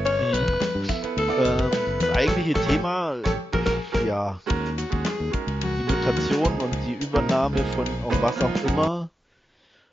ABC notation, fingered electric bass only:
X:1
M:4/4
L:1/16
Q:1/4=108
K:Glyd
V:1 name="Fingered electric bass" clef=bass
G,,,2 B,,, F,,, z G,, z2 D,, z F,,,2 z F,,, E,, z | A,,, z A,,, A,,, z3 A,,, z ^A,,, A,,, z A,,, z3 | [K:Ebm] E,,3 E,, z E,, z D,,3 B,,,2 E,, z D,, z | D,, z2 B,, z D,,2 C,,3 D,, z C,, z G,,2 |]